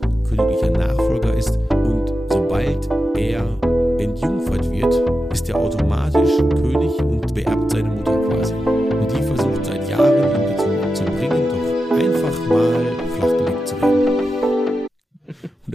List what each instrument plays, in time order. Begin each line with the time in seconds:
0.03 fm bass A1
0.38 synth pluck C4 E4 A4 C5
0.63 fm bass A1
0.75 fm bass A1
0.98 synth pluck C4 E4 A4 C5
1.23 fm bass A1
1.46 fm bass A1
1.70 fm bass G1, synth pluck D4 E4 G4 B4
2.30 synth pluck D4 E4 G4 B4
2.55 fm bass G1
2.67 fm bass G1
2.90 synth pluck D4 E4 G4 B4
3.15 fm bass G1
3.39 fm bass G1
3.62 fm bass E1, synth pluck B3 E4 G#4 B4
4.22 synth pluck B3 E4 G#4 B4
4.47 fm bass E1
4.59 fm bass E1
4.83 synth pluck B3 E4 G#4 B4
5.07 fm bass E1
5.31 fm bass E1
5.54 synth pluck B3 E4 G#4 D5
5.79 fm bass D2
6.14 synth pluck D4 E4 F4 A4
6.39 fm bass D2
6.51 fm bass D2
6.74 synth pluck D4 E4 F4 A4
6.99 fm bass D2
7.23 fm bass B1
7.46 fm bass A1, synth pluck D4 E4 F4 A4
7.71 fm bass A1, string machine A3 C4 E4
8.06 synth pluck C4 E4 A4 C5
8.31 fm bass A1
8.43 fm bass A1
8.66 synth pluck C4 E4 A4 C5
8.91 fm bass A1
9.15 fm bass D2
9.38 fm bass G1, string machine G3 D4 B4, synth pluck D4 E4 G4 B4
9.98 synth pluck D4 E4 G4 D5
10.23 fm bass G1
10.35 fm bass G1
10.58 synth pluck D4 E4 G4 A4
10.83 fm bass G1
11.07 fm bass G1
11.30 fm bass E1, string machine E3 G#4, synth pluck B3 E4 G#4 B4
11.91 synth pluck B3 E4 G#4 B4
12.15 fm bass E1
12.27 fm bass E1
12.50 synth pluck B3 E4 G#4 B4
12.75 fm bass E1
12.99 fm bass F1
13.22 synth pluck B3 E4 G#4 B4
13.47 fm bass G1, string machine B3 D4 G4
13.82 synth pluck B3 D4 G4 B4
14.07 fm bass G1
14.19 fm bass G1
14.42 synth pluck B3 D4 G4 A4
14.67 fm bass G1